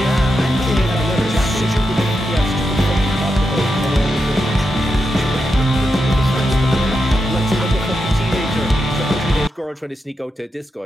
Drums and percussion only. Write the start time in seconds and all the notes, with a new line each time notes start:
0.17 kick, open hi-hat
0.37 snare, open hi-hat
0.57 open hi-hat
0.76 kick, open hi-hat
0.96 open hi-hat
1.17 snare, open hi-hat
1.37 kick, open hi-hat
1.57 open hi-hat
1.77 kick, open hi-hat
1.97 snare, open hi-hat
2.17 open hi-hat
2.37 kick, open hi-hat
2.58 open hi-hat
2.78 snare, open hi-hat
2.97 kick, open hi-hat
3.17 open hi-hat
3.36 kick, open hi-hat
3.56 snare, open hi-hat
3.77 open hi-hat
3.96 kick, crash
4.16 open hi-hat
4.36 snare, open hi-hat
4.55 kick, open hi-hat
4.76 open hi-hat
4.94 kick, open hi-hat
5.14 snare, open hi-hat
5.34 open hi-hat
5.53 kick, open hi-hat
5.73 open hi-hat
5.93 snare, open hi-hat
6.12 kick, open hi-hat
6.32 open hi-hat
6.52 kick, open hi-hat
6.71 snare, open hi-hat
6.91 open hi-hat
7.11 kick, open hi-hat
7.30 open hi-hat
7.51 snare, open hi-hat
7.70 kick, open hi-hat
7.91 open hi-hat
8.11 kick, open hi-hat
8.31 snare, open hi-hat
8.50 open hi-hat
8.70 kick, open hi-hat
8.90 open hi-hat
9.09 snare, open hi-hat
9.30 kick, open hi-hat